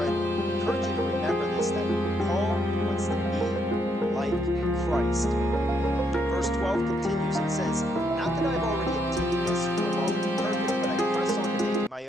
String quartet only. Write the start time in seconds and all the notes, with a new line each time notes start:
Already playing: F3 A#3 G4 C5
4.52 A#3
4.64 G#4
5.41 C#5
6.75 D#3
7.20 G4
7.29 C5
7.96 E3
8.36 C4
9.17 F3